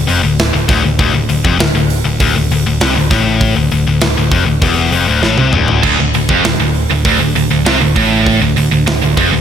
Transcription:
0.07 0.22 F1 medium
0.07 0.22 F2 loud
0.07 open hi-hat medium
0.23 0.52 D1 medium
0.23 0.48 D2 medium
0.39 snare loud
0.39 open hi-hat medium
0.54 0.68 D1 medium
0.54 0.67 D2 medium
0.68 0.83 D1 loud
0.68 0.83 D2 loud
0.68 kick loud
0.68 snare soft
0.68 open hi-hat medium
0.84 0.98 D1 medium
0.84 0.98 D2 medium
0.99 1.13 D1 loud
0.99 1.13 D2 loud
0.99 kick loud
0.99 open hi-hat medium
1.13 1.28 D1 medium
1.13 1.28 D2 medium
1.29 1.43 D1 medium
1.29 1.44 D2 medium
1.29 open hi-hat medium
1.44 1.59 F1 loud
1.44 1.59 F2 loud
1.44 kick loud
1.59 1.74 D1 medium
1.59 1.74 D2 medium
1.59 snare loud
1.59 open hi-hat medium
1.75 2.03 D1 medium
1.75 1.99 D2 medium
1.90 open hi-hat medium
2.05 2.19 D1 medium
2.05 2.19 D2 medium
2.20 2.34 D1 medium
2.20 2.35 D2 loud
2.20 kick loud
2.20 open hi-hat loud
2.36 2.50 D1 medium
2.36 2.50 D2 medium
2.50 2.65 D1 medium
2.50 2.65 D2 medium
2.50 open hi-hat medium
2.66 2.80 D1 medium
2.66 2.81 D2 medium
2.81 2.95 C2 loud
2.81 2.95 C3 loud
2.81 snare loud
2.81 open hi-hat medium
2.96 3.10 D1 medium
2.96 3.10 D2 medium
3.10 3.53 A1 loud
3.10 3.55 A2 loud
3.10 kick loud
3.10 snare soft
3.10 open hi-hat medium
3.40 kick loud
3.40 open hi-hat medium
3.56 3.70 D1 medium
3.56 3.70 D2 medium
3.71 3.86 D1 medium
3.71 3.86 D2 medium
3.71 open hi-hat medium
3.87 4.01 D1 medium
3.87 4.01 D2 medium
4.01 4.16 D1 medium
4.01 4.16 D2 medium
4.01 snare loud
4.01 open hi-hat medium
4.17 4.31 D1 medium
4.17 4.31 D2 medium
4.31 4.46 F1 medium
4.31 4.46 F2 loud
4.31 kick loud
4.31 open hi-hat medium
4.46 4.61 D1 medium
4.46 4.61 D2 medium
4.62 4.90 E1 medium
4.62 4.91 E2 medium
4.62 kick loud
4.62 open hi-hat medium
4.92 5.07 F1 medium
4.92 5.07 F2 medium
4.92 open hi-hat medium
5.08 5.22 D1 medium
5.08 5.22 D2 medium
5.23 5.37 A1 medium
5.23 5.37 A2 loud
5.23 snare medium
5.38 5.52 C2 loud
5.38 5.52 C3 loud
5.38 high tom medium
5.53 5.81 D1 loud
5.53 5.82 D2 loud
5.53 mid tom medium
5.68 floor tom medium
5.83 5.97 D1 loud
5.83 5.98 D2 loud
5.83 kick medium
5.83 splash medium
5.83 crash medium
5.98 6.12 D1 medium
5.98 6.13 D2 medium
6.14 6.28 D1 medium
6.14 6.29 D2 medium
6.14 open hi-hat medium
6.29 6.43 F1 loud
6.29 6.44 F2 medium
6.29 kick loud
6.43 6.58 D1 medium
6.43 6.58 D2 medium
6.43 snare loud
6.43 open hi-hat medium
6.58 6.87 D1 medium
6.58 6.84 D2 medium
6.74 open hi-hat medium
6.89 7.04 D1 medium
6.89 7.04 D2 medium
7.05 7.19 D1 loud
7.05 7.19 D2 loud
7.05 kick loud
7.05 open hi-hat loud
7.20 7.34 D1 medium
7.20 7.34 D2 medium
7.35 7.49 D1 medium
7.35 7.50 D2 medium
7.35 open hi-hat medium
7.51 7.65 D1 medium
7.51 7.66 D2 medium
7.66 7.80 C2 medium
7.66 7.80 C3 loud
7.66 snare loud
7.81 7.95 D1 medium
7.81 7.96 D2 medium
7.96 8.38 A1 loud
7.96 8.41 A2 loud
7.96 kick loud
7.96 open hi-hat medium
8.26 kick loud
8.26 open hi-hat medium
8.42 8.55 D1 medium
8.42 8.56 D2 medium
8.57 8.71 D1 medium
8.57 8.70 D2 medium
8.57 open hi-hat medium
8.72 8.86 D1 medium
8.72 8.85 D2 medium
8.87 9.01 D1 medium
8.87 9.02 D2 medium
8.87 snare loud
8.87 open hi-hat medium
9.03 9.17 D1 medium
9.03 9.17 D2 medium
9.17 9.31 F1 loud
9.17 9.31 F2 loud
9.17 kick loud
9.17 open hi-hat medium
9.33 9.40 D1 medium
9.33 9.40 D2 medium

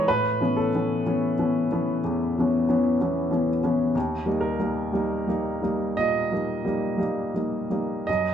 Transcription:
0.08 0.40 A2 medium
0.08 0.56 B4 medium
0.41 0.69 E3 soft
0.41 0.70 B3 soft
0.41 0.70 C#4 soft
0.57 3.47 A4 medium
0.75 1.03 E3 soft
0.75 1.03 B3 soft
0.75 1.03 C#4 soft
1.06 1.34 E3 soft
1.06 1.35 B3 soft
1.06 1.35 C#4 soft
1.39 1.67 E3 soft
1.39 1.67 B3 soft
1.39 1.67 C#4 soft
1.72 2.00 E3 soft
1.72 2.00 B3 soft
1.72 2.00 C#4 soft
2.04 2.34 E2 medium
2.38 2.65 E3 soft
2.38 2.66 B3 soft
2.38 2.66 C#4 soft
2.69 2.97 E3 soft
2.69 2.97 B3 soft
2.69 2.97 C#4 soft
3.01 3.29 E3 soft
3.01 3.29 B3 soft
3.01 3.29 C#4 soft
3.31 3.60 E3 soft
3.31 3.60 B3 soft
3.31 3.61 C#4 soft
3.63 3.92 E3 soft
3.63 3.93 B3 soft
3.63 3.92 C#4 soft
3.95 4.26 D#2 medium
4.26 4.56 G3 soft
4.26 4.56 A#3 soft
4.26 4.56 D#4 soft
4.41 5.98 A#4 medium
4.60 4.90 G3 soft
4.60 4.90 A#3 soft
4.60 4.90 D#4 soft
4.93 5.24 G3 soft
4.93 5.25 A#3 soft
4.93 5.25 D#4 soft
5.28 5.60 G3 soft
5.28 5.61 A#3 soft
5.28 5.61 D#4 soft
5.62 5.95 G3 soft
5.62 5.95 A#3 soft
5.62 5.95 D#4 soft
5.97 6.32 A#2 soft
5.97 8.05 D#5 medium
6.32 6.63 G3 soft
6.32 6.63 A#3 soft
6.32 6.64 D#4 soft
6.64 6.96 G3 soft
6.64 6.97 A#3 soft
6.64 6.97 D#4 soft
6.98 7.31 G3 soft
6.98 7.31 A#3 soft
6.98 7.31 D#4 soft
7.34 7.67 G3 soft
7.34 7.68 A#3 soft
7.34 7.67 D#4 soft
7.70 8.03 G3 soft
7.70 8.03 A#3 soft
7.70 8.04 D#4 soft
8.07 8.34 F#2 soft
8.07 8.34 D#5 medium

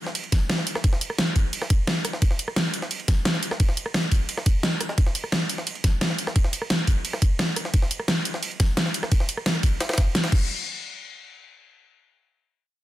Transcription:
0.06 snare soft
0.15 closed hi-hat medium
0.15 ride medium
0.24 ride soft
0.32 kick loud
0.32 snare soft
0.32 closed hi-hat loud
0.32 open hi-hat medium
0.50 snare loud
0.50 closed hi-hat medium
0.50 ride medium
0.58 snare medium
0.67 closed hi-hat loud
0.67 ride medium
0.75 cross-stick medium
0.75 snare medium
0.84 kick loud
0.84 closed hi-hat medium
0.84 ride medium
0.93 snare medium
1.01 closed hi-hat loud
1.01 ride medium
1.10 cross-stick soft
1.18 snare loud
1.18 closed hi-hat medium
1.18 ride medium
1.27 ride soft
1.36 kick medium
1.36 open hi-hat medium
1.36 ride medium
1.53 closed hi-hat medium
1.53 ride medium
1.62 cross-stick soft
1.62 snare soft
1.70 kick loud
1.70 closed hi-hat medium
1.70 ride medium
1.87 snare loud
1.87 closed hi-hat medium
1.87 ride medium
2.05 cross-stick soft
2.05 closed hi-hat loud
2.05 ride medium
2.13 snare soft
2.22 kick loud
2.22 closed hi-hat medium
2.22 ride medium
2.31 snare soft
2.39 closed hi-hat medium
2.39 ride medium
2.48 cross-stick soft
2.56 snare loud
2.56 closed hi-hat medium
2.56 ride medium
2.74 closed hi-hat medium
2.74 ride medium
2.82 snare soft
2.91 closed hi-hat medium
2.91 ride medium
3.00 ride soft
3.08 kick loud
3.08 snare soft
3.08 closed hi-hat medium
3.08 open hi-hat medium
3.25 snare loud
3.25 closed hi-hat medium
3.25 ride medium
3.34 snare medium
3.43 closed hi-hat medium
3.43 ride medium
3.51 cross-stick soft
3.51 snare medium
3.60 kick loud
3.60 closed hi-hat medium
3.60 ride medium
3.69 snare soft
3.77 closed hi-hat medium
3.77 ride medium
3.86 cross-stick soft
3.94 snare loud
3.94 closed hi-hat medium
3.94 ride medium
4.03 ride soft
4.12 kick medium
4.12 open hi-hat medium
4.12 ride medium
4.29 closed hi-hat medium
4.29 ride medium
4.37 cross-stick soft
4.37 snare soft
4.46 kick loud
4.46 closed hi-hat medium
4.46 ride medium
4.63 snare loud
4.63 closed hi-hat medium
4.63 ride medium
4.81 cross-stick soft
4.81 closed hi-hat medium
4.81 ride medium
4.89 snare medium
4.98 kick loud
4.98 closed hi-hat medium
4.98 ride medium
5.06 snare soft
5.15 closed hi-hat medium
5.15 ride medium
5.24 cross-stick soft
5.32 snare loud
5.32 closed hi-hat medium
5.32 ride medium
5.50 closed hi-hat medium
5.50 ride medium
5.58 snare soft
5.67 closed hi-hat medium
5.67 ride medium
5.75 ride soft
5.84 kick loud
5.84 snare soft
5.84 closed hi-hat medium
5.84 open hi-hat medium
6.01 snare loud
6.01 closed hi-hat medium
6.01 ride medium
6.10 snare medium
6.18 closed hi-hat medium
6.18 ride medium
6.27 cross-stick soft
6.27 snare medium
6.36 kick loud
6.36 closed hi-hat medium
6.36 ride medium
6.44 snare medium
6.53 closed hi-hat medium
6.53 ride medium
6.62 cross-stick soft
6.70 snare loud
6.70 closed hi-hat medium
6.70 ride medium
6.79 ride soft
6.87 kick medium
6.87 open hi-hat medium
6.87 ride medium
7.05 closed hi-hat medium
7.05 ride medium
7.13 cross-stick soft
7.13 snare soft
7.22 kick loud
7.22 closed hi-hat medium
7.22 ride medium
7.39 snare loud
7.39 closed hi-hat medium
7.39 ride medium
7.56 cross-stick soft
7.56 closed hi-hat medium
7.56 ride medium
7.65 snare medium
7.74 kick loud
7.74 closed hi-hat medium
7.74 ride medium
7.82 snare soft
7.91 closed hi-hat loud
7.91 ride medium
7.99 cross-stick soft
8.08 snare loud
8.08 closed hi-hat medium
8.08 ride medium
8.25 closed hi-hat medium
8.25 ride medium
8.34 snare soft
8.43 closed hi-hat medium
8.43 ride medium
8.51 ride soft
8.60 kick loud
8.60 snare soft
8.60 closed hi-hat loud
8.60 open hi-hat medium
8.77 snare loud
8.77 closed hi-hat medium
8.77 ride medium
8.86 snare medium
8.94 closed hi-hat loud
8.94 ride medium
9.03 cross-stick soft
9.03 snare medium
9.12 kick loud
9.12 closed hi-hat medium
9.12 ride medium
9.20 snare medium
9.29 closed hi-hat loud
9.29 ride medium
9.37 cross-stick soft
9.46 snare loud
9.46 closed hi-hat medium
9.46 ride medium
9.55 cross-stick soft
9.55 ride soft
9.63 kick medium
9.63 open hi-hat medium
9.63 ride medium
9.80 snare loud
9.80 closed hi-hat medium
9.80 ride medium
9.89 cross-stick soft
9.89 snare medium
9.89 ride medium
9.93 snare medium
9.93 ride medium
9.98 kick loud
9.98 snare loud
9.98 closed hi-hat loud
9.98 ride medium
10.15 snare loud
10.15 closed hi-hat medium
10.15 ride medium
10.24 snare loud
10.24 ride medium
10.32 kick loud
10.32 crash medium

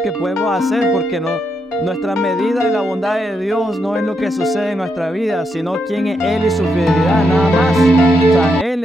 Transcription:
0.00 0.22 A#4 medium
0.00 0.21 F5 medium
0.15 0.44 D4 medium
0.36 0.66 A#4 medium
0.59 2.38 C4 medium
0.81 1.11 A#4 medium
0.81 1.11 F5 medium
1.26 1.56 D5 medium
1.71 2.01 A#4 medium
1.71 2.01 F5 medium
1.94 2.23 D4 medium
2.16 2.45 A#4 medium
2.39 4.17 C4 medium
2.60 2.90 A4 medium
2.60 2.90 F5 medium
3.05 3.35 D#5 medium
3.50 3.80 A4 medium
3.50 3.80 F5 medium
3.73 4.02 D4 soft
3.95 4.25 C5 medium
4.18 5.95 C4 medium
4.40 4.69 A4 medium
4.40 4.69 F5 medium
4.85 5.14 D#5 soft
5.29 5.59 A4 soft
5.29 5.59 F5 soft
5.52 5.81 D4 soft
5.74 6.04 C5 medium
5.96 7.07 C4 soft
6.19 8.61 F2 medium
6.19 8.61 E4 medium
6.19 6.35 A4 soft
6.19 8.61 A4 medium
6.19 6.49 F5 medium
6.41 6.57 A4 soft
6.41 6.71 A4 medium
6.63 6.93 D4 medium
6.63 6.80 A4 medium
6.63 6.93 E5 medium
6.86 8.61 E3 medium
6.86 7.02 A4 medium
6.86 7.16 A5 medium
7.08 7.74 C4 medium
7.08 7.24 A4 medium
7.08 7.38 F5 medium
7.31 7.60 A4 medium
7.31 7.47 A4 medium
7.53 7.83 D4 medium
7.53 7.70 A4 medium
7.53 7.83 C5 medium
7.75 8.61 C4 medium
7.75 8.05 C4 medium
7.75 8.05 A4 medium
7.75 7.92 A4 medium
7.98 8.14 A4 medium
7.98 8.27 F5 medium
8.21 8.50 A4 medium
8.21 8.37 A4 medium
8.43 8.61 D4 medium
8.43 8.59 A4 medium
8.43 8.61 E5 medium

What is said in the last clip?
que podemos hacer porque no, nuestra medida de la bondad de Dios no es lo que sucede en nuestra vida, sino quién es Él y su fidelidad, nada más. O sea, Él